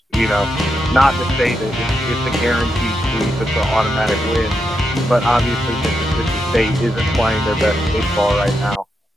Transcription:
0.13 picked electric bass C2, distorted electric guitar C3, kick, open hi-hat
0.57 picked electric bass D#2, distorted electric guitar D#3, snare, open hi-hat
0.74 snare
0.86 kick
1.00 picked electric bass F2, distorted electric guitar F3, kick, open hi-hat
1.29 picked electric bass C2, distorted electric guitar C3, kick
1.44 picked electric bass C2, distorted electric guitar C3, snare, open hi-hat
1.72 picked electric bass A#1, distorted electric guitar A#2
1.89 picked electric bass C2, distorted electric guitar C3, kick, open hi-hat
2.31 picked electric bass D#2, distorted electric guitar D#3, snare, open hi-hat
2.60 kick
2.70 snare
2.75 picked electric bass F2, distorted electric guitar F3, kick, open hi-hat
3.04 picked electric bass C2, distorted electric guitar C3, kick
3.19 picked electric bass C2, distorted electric guitar C3, snare, open hi-hat
3.47 picked electric bass D#2, distorted electric guitar D#3
3.63 picked electric bass C2, distorted electric guitar C3, kick, open hi-hat
4.07 picked electric bass D#2, distorted electric guitar D#3, snare, open hi-hat
4.36 kick
4.51 picked electric bass F2, distorted electric guitar F3, kick, open hi-hat
4.78 picked electric bass C2, distorted electric guitar C3, kick
4.94 picked electric bass C2, distorted electric guitar C3, snare, open hi-hat
5.22 picked electric bass A#1, distorted electric guitar A#2
5.38 picked electric bass C2, distorted electric guitar C3, kick, open hi-hat
5.82 picked electric bass D#2, distorted electric guitar D#3, snare, open hi-hat
6.00 snare
6.12 kick
6.26 picked electric bass F2, distorted electric guitar F3, kick, open hi-hat
6.55 picked electric bass C2, distorted electric guitar C3, kick
6.70 picked electric bass C2, distorted electric guitar C3, snare
6.97 picked electric bass D#2, distorted electric guitar D#3, mid tom
7.07 floor tom
7.14 picked electric bass C2, distorted electric guitar C3, kick, open hi-hat
7.57 picked electric bass D#2, distorted electric guitar D#3, open hi-hat
7.61 snare
7.75 snare
7.87 kick
8.00 picked electric bass F2, distorted electric guitar F3, kick, open hi-hat
8.29 picked electric bass C2, distorted electric guitar C3, kick
8.44 picked electric bass C2, distorted electric guitar C3, open hi-hat
8.48 snare
8.72 distorted electric guitar A#2

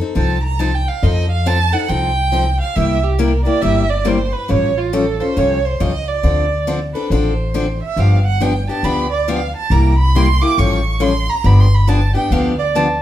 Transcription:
0.00 steel-string acoustic guitar C4 D#4 A4
0.15 upright bass C2, steel-string acoustic guitar F3 C4 D#4 A4, violin A5
0.43 violin A#5
0.59 steel-string acoustic guitar F3 C4 D#4 A4, violin A5
0.75 violin G5
0.88 violin F5
1.03 upright bass F2, steel-string acoustic guitar F3 C4 D#4 A4, violin D#5
1.31 violin F5
1.46 steel-string acoustic guitar F3 C4 D#4 A4, violin A5
1.72 steel-string acoustic guitar C4 D#4 A4, violin F#5
1.88 upright bass C2, steel-string acoustic guitar F3 C4 D#4 A4, violin G5
2.32 steel-string acoustic guitar F3 C4 D#4 A4
2.61 violin F5
2.76 upright bass C2, steel-string acoustic guitar C3 G3 A#3 E4 G4, violin E5
3.04 violin G4
3.19 steel-string acoustic guitar C3 G3 A#3 E4 G4, violin A#4
3.45 steel-string acoustic guitar A#3 E4 G4, violin D5
3.62 upright bass G1, steel-string acoustic guitar C3 G3 A#3 E4 G4, violin E5
3.90 violin D5
4.05 steel-string acoustic guitar C3 G3 A#3 E4 G4, violin C5
4.33 violin B4
4.48 upright bass A1, steel-string acoustic guitar F3 G3 C#4 F4 A4, violin C#5
4.78 violin F4
4.93 steel-string acoustic guitar F3 G3 C#4 F4 A4, violin A4
5.20 steel-string acoustic guitar C#4 F4 A4, violin C5
5.37 upright bass C2, steel-string acoustic guitar F3 G3 C#4 F4 A4, violin C#5
5.65 violin C5
5.80 upright bass C#2, steel-string acoustic guitar F3 G3 C#4 F4 A4, violin D#5
6.08 violin D5
6.23 upright bass D2, steel-string acoustic guitar D3 F3 C4 D4 A4
6.67 steel-string acoustic guitar D3 F3 C4 D4 A4
6.94 steel-string acoustic guitar C4 D4 A4, violin B4
7.10 upright bass A1, steel-string acoustic guitar D3 F3 C4 D4 A4, violin C5
7.54 steel-string acoustic guitar D3 F3 C4 D4 A4
7.83 violin E5
7.96 upright bass G1, steel-string acoustic guitar D3 F3 B3 D4 G4, violin F5
8.26 violin F#5
8.40 steel-string acoustic guitar D3 F3 B3 D4 G4, violin G5
8.69 steel-string acoustic guitar B3 D4 G4, violin A5
8.83 upright bass D2, steel-string acoustic guitar D3 F3 B3 D4 G4, violin B5
9.12 violin D5
9.28 steel-string acoustic guitar D3 F3 B3 D4 G4, violin F5
9.57 violin A5
9.70 upright bass C2, steel-string acoustic guitar C3 G3 A#3 E4 G4, violin A#5
9.98 violin B5
10.15 steel-string acoustic guitar C3 G3 A#3 E4 G4, violin C6
10.42 steel-string acoustic guitar A#3 E4 G4, violin D6
10.58 upright bass A1, steel-string acoustic guitar F3 G3 C#4 F4 A4, violin C#6
11.00 steel-string acoustic guitar F3 G3 C#4 F4 A4, violin C6
11.30 violin A#5
11.44 upright bass G1, steel-string acoustic guitar D3 F3 B3 D4 G4, violin B5
11.60 violin C6
11.74 violin B5
11.87 steel-string acoustic guitar D3 F3 B3 D4 G4, violin A5
12.14 steel-string acoustic guitar B3 D4 G4, violin G5
12.31 upright bass D2, steel-string acoustic guitar D3 F3 B3 D4 G4, violin F5
12.59 violin D5
12.75 steel-string acoustic guitar D3 F3 B3 D4 G4, clarinet A5

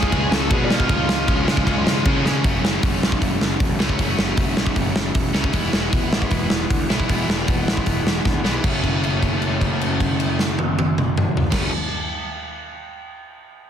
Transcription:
Already playing: picked electric bass C#2, overdriven electric guitar C#3 F3 G#3 C#4, lead electric guitar G#4 G#5
0.03 kick
0.11 picked electric bass C#2, overdriven electric guitar C#3 F3 G#3 C#4, kick, ride
0.31 picked electric bass C#2, lead electric guitar A4 A5, snare
0.51 picked electric bass B2, overdriven electric guitar C#3 F3 G#3 C#4, lead electric guitar G#4 G#5, kick, ride
0.64 lead electric guitar D5
0.70 overdriven electric guitar C#3 F3 G#3 C#4, lead electric guitar F4 F5, snare
0.80 kick
0.89 picked electric bass C#2, overdriven electric guitar C#3 F3 G#3 C#4, kick, ride
1.09 snare
1.27 picked electric bass C#2, overdriven electric guitar C#3 F3 G#3 C#4, kick, ride
1.47 picked electric bass C#2, overdriven electric guitar C#3 F3 G#3 C#4, snare
1.57 kick
1.66 picked electric bass C#2, overdriven electric guitar C#3 F3 G#3 C#4, kick, ride
1.86 picked electric bass C#2, snare
2.06 overdriven electric guitar C#3 F3 G#3 C#4, picked electric bass C#3, kick, ride
2.24 picked electric bass C#3, overdriven electric guitar C#3 F3 G#3 C#4, snare
2.44 picked electric bass F#1, overdriven electric guitar F#2 C#3 F#3 A3 C#4, kick, open hi-hat
2.63 picked electric bass F#1, snare
2.83 picked electric bass F#1, kick, open hi-hat
3.02 picked electric bass B1, snare
3.12 kick
3.22 picked electric bass F#1, kick, open hi-hat
3.41 picked electric bass F#1, snare
3.60 picked electric bass E1, kick, open hi-hat
3.79 picked electric bass C#2, overdriven electric guitar F#2 C#3 F#3 A3 C#4, snare
3.89 kick
3.99 picked electric bass F#1, overdriven electric guitar F#2 C#3 F#3 A3 C#4, kick, open hi-hat
4.18 picked electric bass F#1, snare
4.37 picked electric bass F#1, kick, open hi-hat
4.57 picked electric bass B1, snare
4.67 kick
4.76 picked electric bass F#1, kick, open hi-hat
4.96 picked electric bass F#1, snare
5.15 picked electric bass E1, kick, open hi-hat
5.33 picked electric bass C#2, overdriven electric guitar F#2 C#3 F#3 A3 C#4, snare
5.44 kick
5.52 picked electric bass E1, overdriven electric guitar E3 G#3 B3 E4, kick, open hi-hat
5.73 picked electric bass E1, snare
5.93 picked electric bass E1, kick, open hi-hat
6.11 picked electric bass A1, snare
6.22 kick
6.31 picked electric bass E1, kick, open hi-hat
6.50 picked electric bass E1, snare
6.70 picked electric bass D2, kick, open hi-hat
6.89 picked electric bass B1, overdriven electric guitar E3 G#3 B3 E4, snare
7.00 kick
7.08 picked electric bass E1, overdriven electric guitar E3 G#3 B3 E4, kick, open hi-hat
7.29 picked electric bass E1, snare
7.48 picked electric bass E1, kick, open hi-hat
7.67 picked electric bass A1, snare
7.77 kick
7.86 picked electric bass E1, kick, open hi-hat
8.05 picked electric bass E1, snare
8.25 picked electric bass D2, kick, snare
8.44 picked electric bass B1, overdriven electric guitar E3 G#3 B3 E4, snare
8.63 picked electric bass F#1, overdriven electric guitar F#2 C#3 F#3 A3 C#4, kick, crash
8.84 kick, crash
9.04 crash
9.23 kick, crash
9.42 crash
9.61 kick, crash
9.81 crash
10.00 kick, crash
10.20 crash
10.39 snare
10.59 high tom
10.79 high tom
10.98 mid tom
11.17 mid tom
11.37 floor tom
11.50 picked electric bass F#1, overdriven electric guitar F#2 C#3 F#3 A3, kick, snare, crash
11.54 overdriven electric guitar C#4

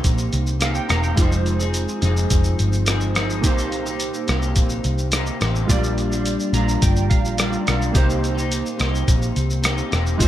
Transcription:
Already playing: clean electric guitar C3 A#3 D#4 G4, synth keys A#3 D#4 G4 C5
0.04 picked electric bass A#1, kick, closed hi-hat, shaker
0.18 shaker
0.33 picked electric bass C2, closed hi-hat, shaker
0.47 shaker
0.60 clean electric guitar C3 A#3 D#4 G4, synth keys F5, cross-stick, closed hi-hat, shaker
0.75 synth keys G5, shaker
0.88 picked electric bass E1, clean electric guitar C3 A#3 D#4 G4, synth keys A#5, cross-stick, closed hi-hat, shaker
1.03 synth keys G5, shaker
1.16 picked electric bass F1, clean electric guitar F3 C4 D#4 G#4, synth keys G#3 D#4 F4, kick, closed hi-hat, shaker
1.21 synth keys C5
1.32 shaker
1.46 closed hi-hat, shaker
1.59 clean electric guitar C4 D#4 G#4, shaker
1.74 closed hi-hat, shaker
1.88 shaker
2.01 picked electric bass F1, clean electric guitar F3 C4 D#4 G#4, closed hi-hat, shaker
2.17 shaker
2.30 picked electric bass F1, kick, closed hi-hat, shaker
2.44 shaker
2.59 picked electric bass G1, closed hi-hat, shaker
2.73 shaker
2.86 clean electric guitar F3 C4 D#4 G#4, cross-stick, closed hi-hat, shaker
3.01 shaker
3.14 clean electric guitar F3 C4 D#4 G#4, cross-stick, closed hi-hat, shaker
3.30 shaker
3.41 picked electric bass C2, clean electric guitar C3 A#3 D#4 G4, synth keys A#3 D#4 G4, kick, closed hi-hat, shaker
3.46 synth keys C5
3.58 shaker
3.72 closed hi-hat, shaker
3.85 clean electric guitar A#3 D#4 G4, shaker
4.00 closed hi-hat, shaker
4.14 shaker
4.27 picked electric bass C2, clean electric guitar C3 A#3 D#4 G4, cross-stick, closed hi-hat, shaker
4.42 shaker
4.56 picked electric bass A#1, kick, closed hi-hat, shaker
4.69 shaker
4.84 picked electric bass C2, closed hi-hat, shaker
4.98 shaker
5.12 clean electric guitar C3 A#3 D#4 G4, cross-stick, closed hi-hat, shaker
5.26 shaker
5.40 picked electric bass A1, clean electric guitar C3 A#3 D#4 G4, cross-stick, closed hi-hat, shaker
5.55 shaker
5.66 picked electric bass A#1, clean electric guitar A#2 G3 D4, synth keys G#3 F4 G4, kick, closed hi-hat, shaker
5.71 synth keys A#3 D5, clean electric guitar F4
5.84 shaker
5.98 closed hi-hat, shaker
6.10 clean electric guitar G3 D4 F4, shaker
6.26 closed hi-hat, shaker
6.40 shaker
6.53 picked electric bass A#1, clean electric guitar A#2 G3 D4 F4, synth keys A#5, closed hi-hat, shaker
6.69 shaker
6.82 picked electric bass G1, synth keys G5, kick, closed hi-hat, shaker
6.96 shaker
7.10 picked electric bass A#1, synth keys F5, kick, closed hi-hat, shaker
7.25 shaker
7.37 clean electric guitar A#2 G3 D4 F4, synth keys D5, cross-stick, closed hi-hat, shaker
7.53 shaker
7.65 picked electric bass B1, clean electric guitar A#2 G3 D4 F4, cross-stick, closed hi-hat, shaker
7.82 shaker
7.92 picked electric bass C2, clean electric guitar C3 A#3 D#4 G4, synth keys A#3 D#4 G4, kick, closed hi-hat, shaker
7.97 synth keys C5
8.10 shaker
8.24 closed hi-hat, shaker
8.35 clean electric guitar A#3 D#4 G4, shaker
8.52 closed hi-hat, shaker
8.66 shaker
8.78 picked electric bass C2, clean electric guitar C3 A#3 D#4 G4, cross-stick, closed hi-hat, shaker
8.95 shaker
9.08 picked electric bass A#1, kick, closed hi-hat, shaker
9.22 shaker
9.36 picked electric bass C2, closed hi-hat, shaker
9.50 shaker
9.62 clean electric guitar C3 A#3 D#4 G4, cross-stick, closed hi-hat, shaker
9.78 shaker
9.89 picked electric bass E1, clean electric guitar C3 A#3 D#4 G4, cross-stick, closed hi-hat, shaker
10.07 shaker
10.18 picked electric bass F1, clean electric guitar F3 C4 D#4 G#4, synth keys G#3 D#4 F4, kick, closed hi-hat, shaker
10.22 synth keys C5

